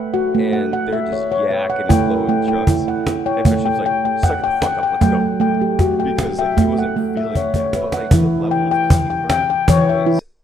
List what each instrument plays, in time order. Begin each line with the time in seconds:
Already playing: handpan B4
0.14 handpan F#4 F#5
0.35 handpan A3
0.53 handpan F#5
0.73 handpan F#5
0.93 handpan E5
1.13 handpan C#5
1.32 handpan C#5
1.51 handpan B4
1.70 handpan F#5
1.89 handpan A3 E4 G5, cajon bass
2.28 handpan A3 G5, cajon slap
2.48 handpan G5
2.67 handpan E4, cajon bass
2.88 handpan F#5
3.07 cajon slap
3.26 handpan C#5 G5
3.45 handpan A3, cajon bass
3.65 handpan G5
3.86 handpan G5
4.05 handpan G5
4.23 handpan F#5, cajon bass, cajon slap
4.44 handpan G5
4.62 handpan F#5, cajon slap
4.83 handpan G5
5.01 handpan F#3 A3 G5, cajon bass, cajon slap
5.22 cajon slap
5.40 handpan A3 G5
5.61 handpan G4
5.79 handpan F#4, cajon bass, cajon slap
6.00 handpan G5
6.18 cajon slap
6.39 handpan E5 G5
6.57 handpan A3, cajon bass, cajon slap
6.79 handpan F#5
6.96 handpan A3
7.17 handpan E5
7.35 handpan C#5, cajon bass
7.54 handpan C#5, cajon bass
7.73 handpan B4, cajon slap
7.92 handpan F#5, cajon slap
8.11 handpan E3 E4, cajon bass
8.51 handpan G5
8.71 handpan G5
8.90 cajon bass
9.10 handpan G5
9.30 handpan G5, cajon slap
9.50 handpan G5
9.68 handpan E3 C#5, cajon bass
9.89 handpan E5
10.06 handpan E4